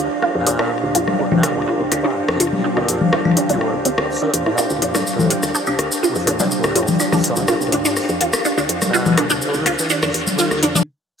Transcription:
0.00 10.83 D4 medium
0.00 10.83 G4 medium
0.00 10.83 C5 medium
0.00 10.83 F5 medium
0.22 0.27 F4 medium
0.22 cross-stick soft
0.35 0.45 F2 loud
0.47 0.57 E2 medium
0.47 0.51 D4 loud
0.47 open hi-hat medium
0.59 0.63 D4 loud
0.59 cross-stick medium
0.59 high woodblock medium
0.83 0.93 D2 loud
0.95 1.06 F2 medium
0.95 0.99 F4 loud
0.95 open hi-hat medium
1.08 cross-stick soft
1.08 high conga medium
1.19 1.23 D4 loud
1.32 1.42 D2 medium
1.32 1.36 D4 loud
1.32 high conga medium
1.32 low conga medium
1.43 cross-stick medium
1.43 open hi-hat medium
1.56 1.66 D2 medium
1.68 1.72 F4 loud
1.80 1.90 C2 medium
1.92 2.02 D2 medium
1.92 1.96 D4 loud
1.92 cross-stick soft
1.92 open hi-hat medium
1.92 high woodblock medium
2.04 2.08 D4 loud
2.28 2.38 F2 loud
2.28 cross-stick medium
2.40 2.51 E2 medium
2.40 2.44 F4 loud
2.40 open hi-hat medium
2.53 high conga medium
2.64 2.68 D4 loud
2.77 2.87 D2 medium
2.77 2.81 D4 loud
2.77 cross-stick soft
2.88 2.99 F2 medium
2.88 open hi-hat medium
3.01 high conga medium
3.01 low conga medium
3.13 3.17 F4 loud
3.13 cross-stick medium
3.25 3.35 D2 medium
3.25 high conga medium
3.25 low conga medium
3.25 high woodblock medium
3.37 3.41 D4 loud
3.37 open hi-hat medium
3.49 3.59 D2 medium
3.49 3.53 D4 loud
3.49 open hi-hat soft
3.49 high conga medium
3.61 cross-stick soft
3.74 3.83 C2 medium
3.85 3.96 D2 medium
3.85 3.89 C4 loud
3.85 open hi-hat medium
3.98 4.18 D2 medium
3.98 cross-stick medium
4.22 4.26 D4 loud
4.34 4.44 E2 medium
4.34 open hi-hat medium
4.46 4.50 E4 medium
4.46 cross-stick soft
4.58 4.62 F4 loud
4.58 cross-stick soft
4.58 shaker medium
4.70 4.80 D2 medium
4.70 shaker soft
4.82 4.93 F2 medium
4.82 4.86 D4 loud
4.82 open hi-hat medium
4.95 4.98 D4 loud
4.95 cross-stick medium
4.95 high conga medium
4.95 shaker medium
5.07 shaker medium
5.19 5.29 D2 medium
5.19 high conga medium
5.19 low conga medium
5.19 shaker soft
5.30 5.35 F4 loud
5.30 open hi-hat medium
5.43 5.53 D2 medium
5.43 cross-stick soft
5.43 shaker medium
5.55 5.59 D4 loud
5.55 shaker medium
5.67 5.77 C2 medium
5.67 5.71 D4 medium
5.67 high woodblock medium
5.67 shaker soft
5.79 5.89 D2 medium
5.79 cross-stick medium
5.79 open hi-hat medium
5.92 shaker medium
6.03 6.07 F4 loud
6.03 shaker medium
6.15 6.25 F2 loud
6.15 shaker soft
6.27 6.38 E2 medium
6.27 6.31 D4 medium
6.27 cross-stick soft
6.27 open hi-hat medium
6.40 6.44 D4 loud
6.40 high conga medium
6.40 shaker medium
6.51 shaker medium
6.63 6.74 D2 loud
6.63 cross-stick medium
6.63 shaker soft
6.76 6.86 F2 medium
6.76 6.80 F4 loud
6.76 open hi-hat medium
6.87 high conga medium
6.87 low conga medium
6.87 shaker medium
7.00 7.04 D4 loud
7.00 high woodblock medium
7.00 shaker medium
7.12 7.22 D2 medium
7.12 7.16 D4 loud
7.12 cross-stick soft
7.12 high conga medium
7.12 low conga medium
7.12 shaker soft
7.24 open hi-hat medium
7.36 7.46 D2 medium
7.36 high conga soft
7.36 shaker medium
7.48 7.52 F4 loud
7.48 cross-stick medium
7.48 shaker medium
7.61 7.70 C2 medium
7.61 shaker soft
7.72 7.83 D2 medium
7.72 7.77 D4 loud
7.72 open hi-hat medium
7.85 7.89 D4 loud
7.85 shaker medium
7.96 cross-stick soft
7.96 shaker medium
8.09 8.19 F2 loud
8.09 shaker soft
8.21 8.31 E2 medium
8.21 8.25 F4 loud
8.21 open hi-hat medium
8.33 cross-stick medium
8.33 high woodblock medium
8.33 shaker medium
8.45 8.49 D4 loud
8.45 shaker medium
8.57 8.67 D2 loud
8.57 8.61 D4 loud
8.57 shaker soft
8.69 8.80 F2 medium
8.69 open hi-hat medium
8.81 cross-stick soft
8.81 high conga medium
8.81 shaker medium
8.93 8.98 F4 loud
8.93 shaker medium
9.06 9.16 D2 medium
9.06 high conga medium
9.06 low conga medium
9.06 shaker soft
9.18 9.22 D4 loud
9.18 cross-stick medium
9.18 open hi-hat medium
9.30 9.40 D2 medium
9.30 9.34 D4 loud
9.30 shaker medium
9.42 shaker medium
9.54 9.64 C2 medium
9.54 shaker soft
9.66 9.76 D2 medium
9.66 9.70 F4 loud
9.66 cross-stick soft
9.66 open hi-hat medium
9.66 high woodblock medium
9.79 shaker medium
9.90 9.94 D4 loud
9.90 shaker medium
10.02 10.12 F2 loud
10.02 10.07 D4 loud
10.02 cross-stick medium
10.02 shaker soft
10.14 10.25 E2 medium
10.14 open hi-hat medium
10.27 high conga medium
10.27 shaker medium
10.38 10.43 F4 loud
10.38 shaker medium
10.51 10.61 D2 medium
10.51 cross-stick soft
10.51 shaker soft
10.63 10.73 F2 medium
10.63 10.67 D4 loud
10.63 open hi-hat medium
10.75 10.79 D4 loud
10.75 high conga medium
10.75 low conga medium
10.75 shaker medium

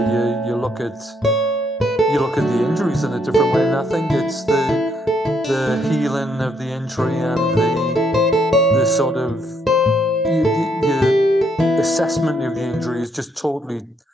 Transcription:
0.00 2.39 A3 soft
0.00 0.46 C#4 medium
0.06 0.61 A2 medium
0.65 1.19 A2 medium
1.22 1.76 A2 medium
1.22 1.81 C#5 loud
1.80 2.34 A2 medium
1.80 1.99 B4 medium
1.99 2.17 A4 medium
2.18 2.38 A4 medium
2.38 2.92 D3 medium
2.38 4.66 F#3 soft
2.38 5.67 A3 soft
2.38 3.35 D4 soft
2.38 3.34 F#4 soft
2.95 3.49 D3 medium
3.34 3.54 D4 soft
3.34 3.53 A4 loud
3.53 4.07 D3 medium
3.53 3.72 E4 medium
3.91 4.10 A4 medium
4.10 4.64 D3 medium
4.10 4.29 E4 medium
4.48 4.68 A4 loud
4.69 5.22 D3 medium
4.69 4.87 E4 medium
5.07 5.26 A4 medium
5.25 5.80 D3 medium
5.25 5.44 E4 medium
5.44 6.02 D4 loud
5.67 5.84 A3 soft
5.83 6.37 D3 medium
5.83 6.99 A3 soft
6.41 6.94 D3 medium
6.97 7.51 A2 medium
6.97 11.57 E3 soft
6.97 9.26 C#4 soft
6.97 7.96 E4 soft
6.97 7.36 A4 soft
7.37 7.55 C5 loud
7.55 8.09 A2 medium
7.55 7.75 A4 medium
7.77 7.95 C5 medium
7.96 10.25 E4 soft
7.96 8.14 A4 medium
8.13 8.67 A2 medium
8.13 8.32 C5 loud
8.33 8.51 A4 medium
8.53 9.09 C#5 loud
8.71 9.24 A2 medium
9.28 9.82 A2 medium
9.67 10.43 C5 medium
9.86 10.39 A2 medium
10.25 11.02 E4 soft
10.43 10.97 A2 medium
10.43 10.82 A4 medium
10.83 11.01 A4 medium
11.01 11.55 A2 medium
11.01 11.40 G4 loud
11.41 11.59 A4 medium
11.59 12.12 E3 medium
11.59 12.56 B3 soft
11.59 13.04 E4 medium
12.17 12.70 E3 medium
12.56 13.04 B3 soft
12.74 13.04 E3 medium

